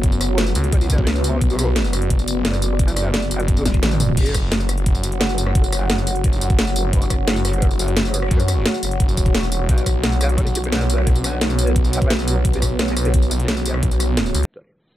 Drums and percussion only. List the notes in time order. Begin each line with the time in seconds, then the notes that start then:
0.03 kick, closed hi-hat
0.12 tambourine
0.21 cross-stick, closed hi-hat, tambourine
0.38 snare, closed hi-hat
0.47 tambourine
0.55 closed hi-hat, tambourine
0.64 closed hi-hat
0.72 kick, closed hi-hat
0.81 tambourine
0.90 kick, closed hi-hat, tambourine
0.98 kick
1.07 snare, closed hi-hat
1.16 tambourine
1.24 closed hi-hat, tambourine
1.41 kick, closed hi-hat
1.50 tambourine
1.59 cross-stick, closed hi-hat, tambourine
1.76 snare, closed hi-hat
1.85 tambourine
1.93 cross-stick, closed hi-hat, tambourine
2.02 closed hi-hat
2.10 kick, closed hi-hat
2.19 tambourine
2.28 closed hi-hat, tambourine
2.45 snare, closed hi-hat
2.53 tambourine
2.62 closed hi-hat, tambourine
2.79 kick, closed hi-hat
2.88 closed hi-hat, tambourine
2.97 cross-stick, closed hi-hat, tambourine
3.14 snare, closed hi-hat
3.22 tambourine
3.31 closed hi-hat, tambourine
3.40 closed hi-hat
3.48 kick, closed hi-hat
3.57 tambourine
3.66 kick, snare, closed hi-hat, high tom, tambourine
3.74 kick, closed hi-hat
3.83 snare, closed hi-hat, mid tom
3.91 mid tom, tambourine
4.00 closed hi-hat, mid tom, tambourine
4.09 mid tom
4.17 kick, closed hi-hat, crash
4.26 closed hi-hat, tambourine
4.34 kick, cross-stick, closed hi-hat, tambourine
4.52 snare, closed hi-hat
4.60 tambourine
4.69 cross-stick, closed hi-hat, tambourine
4.78 closed hi-hat
4.86 kick, closed hi-hat
4.95 tambourine
5.03 closed hi-hat, tambourine
5.12 closed hi-hat
5.21 snare, closed hi-hat
5.29 tambourine
5.38 closed hi-hat, tambourine
5.47 cross-stick
5.55 kick, closed hi-hat
5.64 closed hi-hat, tambourine
5.72 cross-stick, closed hi-hat, tambourine
5.90 snare, closed hi-hat
5.98 tambourine
6.07 closed hi-hat, tambourine
6.16 closed hi-hat
6.24 kick, closed hi-hat
6.33 tambourine
6.41 closed hi-hat, tambourine
6.50 kick, closed hi-hat
6.59 snare, closed hi-hat
6.67 tambourine
6.76 closed hi-hat, tambourine
6.93 kick, closed hi-hat
7.02 closed hi-hat, tambourine
7.10 kick, cross-stick, closed hi-hat, tambourine
7.28 snare, closed hi-hat
7.36 tambourine
7.45 cross-stick, closed hi-hat, tambourine
7.53 closed hi-hat
7.62 kick, closed hi-hat
7.71 tambourine
7.79 closed hi-hat, tambourine
7.88 closed hi-hat
7.97 snare, closed hi-hat
8.05 tambourine
8.14 closed hi-hat, tambourine
8.22 cross-stick
8.31 kick, closed hi-hat
8.40 closed hi-hat, tambourine
8.48 cross-stick, closed hi-hat, tambourine
8.66 snare, closed hi-hat
8.74 tambourine
8.83 closed hi-hat, tambourine
8.91 closed hi-hat
9.00 kick, closed hi-hat
9.09 tambourine
9.17 kick, closed hi-hat, tambourine
9.26 kick, closed hi-hat
9.35 snare, closed hi-hat
9.43 tambourine
9.52 closed hi-hat, tambourine
9.69 kick, closed hi-hat
9.78 closed hi-hat, tambourine
9.86 kick, cross-stick, closed hi-hat, tambourine
10.04 snare, closed hi-hat
10.12 tambourine
10.21 cross-stick, closed hi-hat, tambourine
10.29 closed hi-hat
10.38 kick, closed hi-hat
10.47 tambourine
10.55 closed hi-hat, tambourine
10.64 closed hi-hat
10.72 snare, closed hi-hat
10.81 tambourine
10.90 closed hi-hat, tambourine
10.98 cross-stick
11.07 kick, closed hi-hat
11.16 closed hi-hat, tambourine
11.24 cross-stick, closed hi-hat, tambourine
11.41 snare, closed hi-hat
11.50 tambourine
11.59 closed hi-hat, tambourine
11.67 closed hi-hat
11.76 kick, closed hi-hat
11.85 tambourine
11.93 closed hi-hat, tambourine
12.02 kick, closed hi-hat
12.10 snare, closed hi-hat
12.19 tambourine
12.28 closed hi-hat, tambourine
12.45 kick, closed hi-hat
12.53 closed hi-hat, tambourine
12.62 kick, cross-stick, closed hi-hat, tambourine
12.79 snare, closed hi-hat
12.88 tambourine
12.97 cross-stick, closed hi-hat, tambourine
13.05 closed hi-hat
13.14 kick, closed hi-hat
13.22 tambourine
13.31 closed hi-hat, tambourine
13.40 closed hi-hat
13.48 snare, closed hi-hat
13.57 tambourine
13.66 closed hi-hat, tambourine
13.74 cross-stick
13.83 kick, closed hi-hat
13.91 closed hi-hat, tambourine
14.00 cross-stick, closed hi-hat, tambourine
14.17 snare, closed hi-hat
14.26 tambourine
14.35 closed hi-hat, tambourine